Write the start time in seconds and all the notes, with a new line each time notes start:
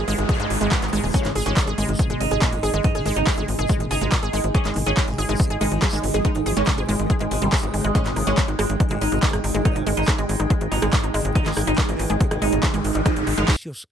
Already playing: G#3 D#4 G#4 B5, noise sweep
0.08 G#1 G#3, open hi-hat
0.18 G#1, closed hi-hat
0.29 G#4, kick, closed hi-hat
0.40 G#2 G#3, closed hi-hat
0.50 G#1, open hi-hat
0.61 G#1 G#3, closed hi-hat
0.72 B3, kick, clap, closed hi-hat
0.82 G#1, clap, closed hi-hat
0.90 G#1 G#3 G5, open hi-hat
1.03 D#1 G#4, open hi-hat
1.14 G#3 C#4, kick, closed hi-hat
1.25 G#1, clap, closed hi-hat
1.35 G#1 G#4, open hi-hat
1.46 G#1 G#3 C#4, closed hi-hat
1.57 kick, clap, closed hi-hat
1.67 G#1 G#4, closed hi-hat
1.78 G#1 G#3, open hi-hat
1.89 G#1, closed hi-hat
1.99 G#4, kick, closed hi-hat
2.10 G#1 G#3, closed hi-hat
2.21 G#1 D#4, open hi-hat
2.31 G#1 G#4, closed hi-hat
2.42 G#3, kick, clap, closed hi-hat
2.52 G#1, closed hi-hat
2.63 G#1 G#4, open hi-hat
2.74 G#1 G#3, closed hi-hat
2.84 D#4, kick, closed hi-hat
2.95 G#1 G#4, closed hi-hat
3.06 G#1 G#3, open hi-hat
3.16 G#1 D#4, closed hi-hat
3.27 G#4, kick, clap, closed hi-hat
3.37 G#1 G#3, closed hi-hat
3.48 G#1, open hi-hat
3.59 G#1 G#4, closed hi-hat
3.69 G#3, kick, closed hi-hat
3.80 G#1, closed hi-hat
3.91 G#1 D#4 G#4, open hi-hat
4.01 G#1 G#3, closed hi-hat
4.12 kick, clap, closed hi-hat
4.23 G#1 G#4, closed hi-hat
4.33 G#1 G#3, open hi-hat
4.44 G#1, closed hi-hat
4.55 C#4 G#4, kick, closed hi-hat
4.65 G#1 G#3, clap, closed hi-hat
4.76 G#1, open hi-hat
4.86 G#1 C#4 G#4, closed hi-hat
4.97 G#3, kick, clap, closed hi-hat
5.08 G#1, closed hi-hat
5.18 G#1 G#4, open hi-hat
5.29 G#1 G#3, closed hi-hat
5.40 kick, closed hi-hat
5.50 G#1 G#4, closed hi-hat
5.61 G#1 G#3 D#4, open hi-hat
5.71 G#1, closed hi-hat
5.82 G#4, kick, clap, closed hi-hat
5.93 G#1 G#3, closed hi-hat
6.03 G#1, open hi-hat
6.14 G#1 G#4, closed hi-hat
6.25 G#3 D#4, kick, closed hi-hat
6.35 G#1, closed hi-hat
6.46 G#1 G#4, open hi-hat
6.57 G#1 G#3 C#4, closed hi-hat
6.67 kick, clap, closed hi-hat
6.78 G#1 G#4, closed hi-hat
6.89 G#1 G#3, open hi-hat
6.99 G#1, closed hi-hat
7.10 G#4, kick, closed hi-hat
7.20 G#1 G#3, closed hi-hat
7.31 G#1 G#3, open hi-hat
7.42 G#1 G3, closed hi-hat
7.52 G#4, kick, clap, closed hi-hat
7.63 G#1, closed hi-hat
7.74 G#1 G#3, open hi-hat
7.84 G#1 G#3, closed hi-hat
7.95 G#3 C#4, kick, closed hi-hat
8.06 G#1, clap, closed hi-hat
8.16 G#1 D#4, cross-stick, open hi-hat
8.27 G#1 G#3 C#4, closed hi-hat
8.38 kick, clap, closed hi-hat
8.48 G#1 D#4, closed hi-hat
8.59 G#1 G#3, cross-stick, open hi-hat
8.69 G#1, closed hi-hat
8.80 D#4, kick, closed hi-hat
8.91 G#1 G#3, cross-stick, closed hi-hat
9.01 G#1 D#4, open hi-hat
9.12 G#1 D#4, closed hi-hat
9.23 G#3, kick, clap, closed hi-hat
9.33 G#1, cross-stick, closed hi-hat
9.44 G#1 D#4, open hi-hat
9.55 G#1 G#3, closed hi-hat
9.65 D#4, kick, cross-stick, closed hi-hat
9.76 G#1 D#4, closed hi-hat
9.86 G#1 G#3, open hi-hat
9.97 G#1 D#4, closed hi-hat
10.08 D#4, kick, cross-stick, clap, closed hi-hat
10.18 G#1 G#3, closed hi-hat
10.29 G#1, open hi-hat
10.40 G#1 D#4, cross-stick, closed hi-hat
10.50 G#3, kick, closed hi-hat
10.61 G#1, closed hi-hat
10.72 G#1 D#4, open hi-hat
10.82 G#1 G#3, cross-stick, closed hi-hat
10.93 kick, clap, closed hi-hat
11.04 G#1 D#4, closed hi-hat
11.14 G#1 G#3, cross-stick, open hi-hat
11.25 G#1, closed hi-hat
11.35 D#4, kick, closed hi-hat, riser
11.46 G#1 G#3, clap, closed hi-hat
11.57 G#1, cross-stick, open hi-hat
11.67 G#1 D#4, closed hi-hat
11.78 G#3, kick, clap, closed hi-hat
11.89 G#1, cross-stick, closed hi-hat
11.99 G#1 D#4, open hi-hat
12.10 G#1 G#3, closed hi-hat
12.21 kick, closed hi-hat
12.31 G#1 D#4, cross-stick, closed hi-hat
12.42 G#1 G#3 D#4, open hi-hat
12.52 G#1, closed hi-hat
12.63 D#4, kick, cross-stick, clap, closed hi-hat
12.74 G#1 G#3, closed hi-hat
12.84 G#1, open hi-hat
12.95 G#1 D#4, closed hi-hat
13.06 G#3 D#4, kick, cross-stick, closed hi-hat
13.16 G#1, closed hi-hat
13.27 G#1 D#4, open hi-hat
13.38 G#1 G#3 D#4, cross-stick, closed hi-hat
13.48 kick, clap, closed hi-hat